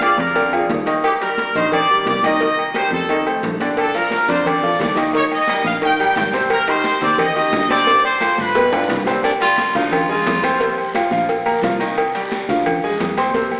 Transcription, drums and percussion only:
0.01 cowbell medium
0.01 high conga loud
0.01 low timbale medium
0.01 low agogo loud
0.18 high conga loud
0.35 cowbell loud
0.35 high conga soft
0.35 low agogo medium
0.52 high conga soft
0.52 low agogo loud
0.70 cowbell medium
0.70 high conga medium
0.70 low timbale medium
0.87 cowbell medium
0.87 low agogo medium
1.04 cowbell loud
1.04 low agogo loud
1.21 cowbell medium
1.21 high conga soft
1.21 low agogo medium
1.38 cowbell medium
1.38 high conga medium
1.38 low timbale medium
1.55 cowbell medium
1.55 high conga soft
1.72 cowbell loud
1.72 high conga soft
1.72 low conga medium
1.72 low agogo loud
1.90 high conga soft
2.06 cowbell medium
2.06 high conga medium
2.06 low timbale medium
2.06 low agogo medium
2.23 cowbell medium
2.23 high conga medium
2.23 low agogo loud
2.40 cowbell loud
2.40 high conga soft
2.58 high conga soft
2.58 low agogo medium
2.74 cowbell medium
2.74 high conga loud
2.74 low timbale medium
2.74 low agogo loud
2.91 high conga medium
3.08 cowbell loud
3.08 high conga soft
3.08 low agogo medium
3.26 high conga soft
3.26 low agogo loud
3.43 cowbell medium
3.43 high conga medium
3.43 low timbale medium
3.60 cowbell medium
3.60 high conga medium
3.60 low agogo medium
3.77 cowbell loud
3.77 high conga soft
3.77 low agogo loud
3.77 long guiro medium
3.94 cowbell medium
3.94 high conga soft
3.94 low agogo medium
4.11 cowbell medium
4.11 high conga loud
4.11 low timbale medium
4.11 short guiro medium
4.29 cowbell medium
4.29 high conga soft
4.29 short guiro medium
4.46 cowbell loud
4.46 high conga soft
4.46 low conga medium
4.46 low agogo loud
4.46 long guiro medium
4.63 high conga soft
4.63 low conga medium
4.80 cowbell medium
4.80 high conga medium
4.80 low timbale medium
4.80 low agogo medium
4.80 short guiro medium
4.97 cowbell medium
4.97 high conga medium
4.97 low agogo loud
4.97 short guiro medium
5.14 cowbell loud
5.14 high conga soft
5.14 long guiro medium
5.31 high conga soft
5.31 low agogo medium
5.47 cowbell medium
5.47 high conga loud
5.47 low timbale medium
5.47 low agogo loud
5.47 short guiro medium
5.64 high conga medium
5.64 short guiro medium
5.82 cowbell loud
5.82 high conga soft
5.82 low agogo medium
5.82 long guiro medium
5.99 high conga soft
5.99 low agogo loud
6.16 cowbell medium
6.16 high conga medium
6.16 low timbale medium
6.16 short guiro medium
6.33 cowbell medium
6.33 low agogo medium
6.33 short guiro medium
6.50 cowbell loud
6.50 high conga soft
6.50 low agogo loud
6.67 cowbell medium
6.67 high conga soft
6.67 low agogo medium
6.84 cowbell medium
6.84 high conga loud
6.84 low timbale medium
6.84 short guiro medium
7.01 cowbell medium
7.01 high conga soft
7.01 short guiro medium
7.18 cowbell loud
7.18 high conga soft
7.18 low conga medium
7.18 low agogo loud
7.18 long guiro medium
7.52 cowbell medium
7.52 high conga medium
7.52 low timbale medium
7.52 low agogo medium
7.52 short guiro medium
7.69 cowbell medium
7.69 high conga medium
7.69 low agogo loud
7.69 short guiro medium
7.87 cowbell loud
7.87 high conga soft
7.87 long guiro medium
8.04 high conga soft
8.04 low agogo medium
8.21 cowbell medium
8.21 high conga loud
8.21 low timbale medium
8.21 low agogo loud
8.21 short guiro medium
8.38 high conga medium
8.38 short guiro medium
8.55 cowbell loud
8.55 high bongo loud
8.55 high conga soft
8.55 low agogo medium
8.55 long guiro medium
8.73 low bongo loud
8.73 low agogo loud
8.89 cowbell medium
8.89 high conga medium
8.89 low timbale medium
8.89 short guiro medium
9.06 cowbell medium
9.06 low bongo medium
9.06 high conga medium
9.06 low agogo medium
9.06 short guiro medium
9.23 cowbell loud
9.23 high conga soft
9.23 low agogo loud
9.23 long guiro medium
9.40 cowbell medium
9.40 high conga soft
9.40 low agogo medium
9.58 cowbell medium
9.58 high conga loud
9.58 low timbale medium
9.58 short guiro medium
9.75 cowbell medium
9.75 high conga soft
9.75 short guiro medium
9.92 cowbell loud
9.92 high conga soft
9.92 low conga medium
9.92 low agogo loud
9.92 long guiro medium
10.09 high conga soft
10.09 low conga medium
10.26 cowbell medium
10.26 high conga medium
10.26 low timbale medium
10.26 low agogo medium
10.26 short guiro medium
10.43 cowbell medium
10.43 high conga medium
10.43 low agogo loud
10.43 short guiro medium
10.61 cowbell loud
10.61 high conga soft
10.61 long guiro medium
10.77 high conga soft
10.77 low agogo medium
10.95 cowbell medium
10.95 high conga medium
10.95 low timbale medium
10.95 low agogo loud
10.95 short guiro medium
11.11 high conga medium
11.11 short guiro medium
11.29 cowbell loud
11.29 high conga soft
11.29 low agogo medium
11.29 long guiro medium
11.46 high conga soft
11.46 low agogo loud
11.63 cowbell medium
11.63 high conga medium
11.63 low timbale medium
11.63 short guiro medium
11.81 cowbell medium
11.81 low agogo medium
11.81 short guiro medium
11.98 cowbell loud
11.98 high conga soft
11.98 low agogo loud
11.98 long guiro medium
12.15 cowbell medium
12.15 high conga soft
12.15 low agogo medium
12.31 cowbell medium
12.31 high conga loud
12.31 low timbale medium
12.31 short guiro medium
12.49 cowbell medium
12.49 high conga soft
12.49 short guiro medium
12.66 cowbell loud
12.66 high conga soft
12.66 low conga loud
12.66 low agogo loud
12.66 long guiro medium
13.00 cowbell medium
13.00 high conga medium
13.00 low timbale medium
13.00 low agogo medium
13.00 short guiro medium
13.17 cowbell medium
13.17 high conga medium
13.17 low agogo loud
13.17 short guiro medium
13.34 cowbell loud
13.34 high conga medium
13.34 long guiro medium
13.51 high conga loud
13.51 low agogo medium

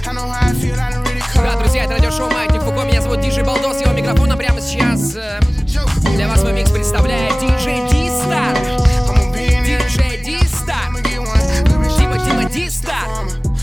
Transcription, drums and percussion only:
0.42 kick loud
0.42 closed hi-hat medium
0.62 closed hi-hat soft
0.74 closed hi-hat medium
0.94 closed hi-hat soft
1.05 cross-stick loud
1.05 closed hi-hat medium
1.36 kick medium
1.36 closed hi-hat medium
1.56 closed hi-hat soft
1.67 kick medium
1.67 closed hi-hat medium
1.87 closed hi-hat soft
1.99 kick medium
1.99 closed hi-hat medium
2.20 closed hi-hat medium
2.30 cross-stick loud
2.30 closed hi-hat medium
2.49 kick medium
2.49 closed hi-hat soft
2.60 closed hi-hat medium
2.80 closed hi-hat soft
2.92 kick loud
2.92 closed hi-hat medium
3.24 closed hi-hat medium
3.45 closed hi-hat soft
3.55 cross-stick loud
3.55 closed hi-hat medium
3.74 closed hi-hat soft
3.86 kick medium
3.86 closed hi-hat medium
4.05 closed hi-hat soft
4.17 kick medium
4.17 closed hi-hat medium
4.49 kick medium
4.49 closed hi-hat medium
4.69 closed hi-hat medium
4.79 cross-stick loud
4.79 closed hi-hat medium
4.99 closed hi-hat soft
5.10 closed hi-hat medium
5.30 closed hi-hat soft
5.42 kick loud
5.42 closed hi-hat medium
5.74 closed hi-hat medium
5.94 closed hi-hat soft
6.05 cross-stick loud
6.05 closed hi-hat medium
6.35 kick medium
6.35 closed hi-hat medium
6.55 closed hi-hat soft
6.66 kick medium
6.66 closed hi-hat loud
6.86 closed hi-hat soft
6.98 kick medium
6.98 closed hi-hat medium
7.19 closed hi-hat medium
7.29 cross-stick loud
7.29 closed hi-hat medium
7.49 kick medium
7.49 closed hi-hat soft
7.60 closed hi-hat medium
7.80 closed hi-hat soft
7.92 kick loud
7.92 closed hi-hat medium
8.24 closed hi-hat medium
8.44 closed hi-hat soft
8.55 cross-stick loud
8.55 closed hi-hat medium
8.85 kick medium
8.85 closed hi-hat medium
9.05 closed hi-hat soft
9.16 kick medium
9.16 closed hi-hat medium
9.48 kick medium
9.48 closed hi-hat medium
9.69 closed hi-hat medium
9.79 cross-stick loud
9.79 closed hi-hat medium
9.98 kick medium
9.98 closed hi-hat soft
10.09 closed hi-hat medium
10.29 closed hi-hat soft
10.41 kick loud
10.41 closed hi-hat medium
10.61 closed hi-hat soft
10.73 closed hi-hat medium
10.94 closed hi-hat soft
11.04 cross-stick loud
11.04 closed hi-hat medium
11.35 kick medium
11.35 closed hi-hat medium
11.55 closed hi-hat soft
11.66 kick loud
11.66 closed hi-hat medium
11.98 kick medium
11.98 closed hi-hat medium
12.19 closed hi-hat medium
12.29 cross-stick loud
12.29 closed hi-hat medium

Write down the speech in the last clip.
I know how I feel, I done really cut Да, друзья, это радиошоу Маятник Фуко. Меня зовут Диджей Балдос. Его микрофона прямо сейчас э, для вас свой микс представляет Диджей Ди-Стар. Диджей Ди-Стар. Дима, Дима Ди-Стар.